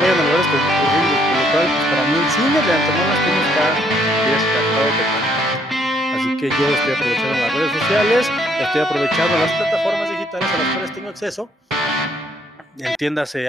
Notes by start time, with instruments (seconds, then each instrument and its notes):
0.02 distorted electric guitar G2 D3 G3, overdriven electric guitar B3 B4
0.36 overdriven electric guitar B4 B5
0.68 overdriven electric guitar G4 G5
0.83 distorted electric guitar G2 D3 G3
1.00 distorted electric guitar G2 D3 G3, overdriven electric guitar G4 G5
1.33 distorted electric guitar D3 A3 D4, overdriven electric guitar E4 E5
1.67 overdriven electric guitar D4 D5
2.14 distorted electric guitar D3 A3 D4
2.29 distorted electric guitar D3 A3
2.33 distorted electric guitar D4
2.46 distorted electric guitar G2 D3 G3
2.63 overdriven electric guitar D4 D5
2.95 overdriven electric guitar C#4 C#5
3.11 overdriven electric guitar B3 B4
3.27 distorted electric guitar G2 D3 G3
3.42 distorted electric guitar G2 D3 G3, overdriven electric guitar C#4 C#5
3.61 overdriven electric guitar B3 B4
3.76 overdriven electric guitar A3 A4
3.91 distorted electric guitar A2 E3 A3
4.72 distorted electric guitar A2 E3 A3
4.88 distorted electric guitar A2 E3 A3
5.22 distorted electric guitar C3 G3 C4
5.37 distorted electric guitar C3 G3 C4
5.71 overdriven electric guitar C4 C5
6.51 distorted electric guitar D3 A3 D4, overdriven electric guitar D4 D5
6.67 distorted electric guitar D3 A3 D4, overdriven electric guitar D4 D5
7.01 overdriven electric guitar B3 B4
7.17 overdriven electric guitar A3 A4
7.34 overdriven electric guitar B3 B4
7.49 overdriven electric guitar C#4 C#5
7.73 overdriven electric guitar D4 D5
7.81 distorted electric guitar A2 E3 A3, overdriven electric guitar C#4 C#5
7.97 distorted electric guitar A2 E3 A3, overdriven electric guitar B3 B4
8.14 overdriven electric guitar C#4 C#5
8.38 overdriven electric guitar E4 E5
8.46 overdriven electric guitar E4 E5
8.63 overdriven electric guitar F#4 F#5
8.96 overdriven electric guitar E4 E5
9.12 distorted electric guitar A2 E3 A3, overdriven electric guitar E4 E5
9.29 distorted electric guitar A2 E3 A3
9.38 overdriven electric guitar F#4 F#5
9.45 overdriven electric guitar E4 E5
10.42 distorted electric guitar C3 G3 C4
10.58 distorted electric guitar C3 G3 C4
11.71 distorted electric guitar D3 A3 D4
11.88 distorted electric guitar D3 A3 D4
12.86 overdriven electric guitar E4 E5